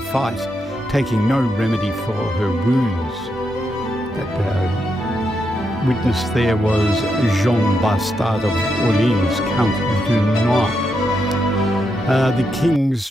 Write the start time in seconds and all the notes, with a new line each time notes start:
Already playing: G2 E4 E5 E6
0.10 B3 D4
0.38 D4 D5 D6
0.68 A1 C4 D4 F#4 C5 C6
0.98 B3 D4 F#4 B4 B5
1.56 G1 D4 D5 D6
1.85 B3 G4
2.00 B3 B4 B5
2.14 C4 C5 C6
2.43 G1 B3 B4 B5
2.71 B3 G4
3.00 A3 A4 A5
3.28 E1 B3 G4 B4 B5
3.56 B3 C4 G4 C5 C6
3.70 B3 B4 B5
3.84 A3 A4 A5
4.13 F#1 G3 B3 D#4 G4 G5
4.27 E3 E4 E5
4.41 F#3 B3 D#4 F#4 F#5
4.99 E1 A3 B3 E4 A4 A5
5.28 B3 E4
5.56 G3 G4 G5
5.84 E1 F#3 F#4 F#5
6.12 B3 E4
6.40 E3 E4 E5
6.68 G1 B3 D4 E4 E5 E6
7.25 D4 D5 D6
7.52 A3 B3 C#4 B4 B5
7.81 A3 A4 A5
8.37 F#1 D4 E4 E5 E6
8.93 D4 D5 D6
9.07 B3 B4 B5
9.21 G1 G3 C#4 C#5 C#6
9.49 B3 B4 B5
9.91 C#4 C#5 C#6
10.06 F#1 A3 D4 D5 D6
10.35 E4 E5 E6
10.50 D4 D5 D6
10.65 C#4 C#5 C#6
10.94 G1 B3 E4 B4 B5
11.55 G3 G4 G5
11.85 A1 F#3 A3 D4 F#4 F#5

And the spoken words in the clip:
fight, taking no remedy for her wounds. That uh, witness there was Jean Bastard of Orleans, Count de Noailles. Uh, the king's